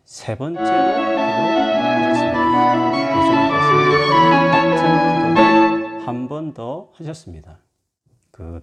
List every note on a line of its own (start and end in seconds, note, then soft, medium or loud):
0.57 1.10 A2 soft
0.57 0.79 E4 soft
0.57 1.18 C#5 medium
0.57 0.99 F#5 medium
0.77 1.00 C#4 soft
0.97 1.19 E4 soft
0.97 1.19 E5 medium
1.17 1.69 A2 medium
1.17 1.36 C#4 soft
1.17 2.33 E5 medium
1.17 1.55 A5 medium
1.36 1.59 E4 soft
1.56 1.77 C#4 soft
1.56 1.64 F#5 medium
1.76 2.28 B2 medium
1.76 1.97 D4 soft
1.76 2.14 G#5 medium
1.96 2.17 E4 soft
2.15 2.36 D4 soft
2.15 2.23 A5 medium
2.34 2.86 B2 medium
2.34 2.53 E4 soft
2.34 2.42 D5 medium
2.34 2.92 B5 medium
2.54 2.75 D4 soft
2.54 2.75 F#5 medium
2.73 2.92 E4 medium
2.73 3.52 E5 medium
2.93 3.45 C#3 medium
2.93 3.15 C#4 medium
2.93 3.01 C#6 medium
3.12 3.35 E4 soft
3.12 3.34 B5 medium
3.33 3.51 C#4 medium
3.33 3.51 A5 medium
3.51 4.04 D3 medium
3.51 3.73 A4 medium
3.51 4.11 D5 medium
3.51 3.92 D6 medium
3.71 3.94 F#4 medium
3.91 4.12 A4 medium
3.91 4.13 C#6 loud
4.12 4.66 E2 medium
4.12 4.34 E4 medium
4.12 4.74 C#5 medium
4.12 4.31 B5 loud
4.32 4.54 C#4 medium
4.32 4.40 G#5 medium
4.52 4.73 E4 medium
4.52 4.60 A5 medium
4.72 5.27 E2 medium
4.72 4.96 E4 medium
4.72 5.04 B4 medium
4.72 5.34 G#5 medium
4.94 5.17 D4 medium
5.16 5.36 E4 medium
5.35 5.58 A2 medium
5.35 5.59 E4 medium
5.35 5.58 C#5 medium
5.35 5.58 A5 medium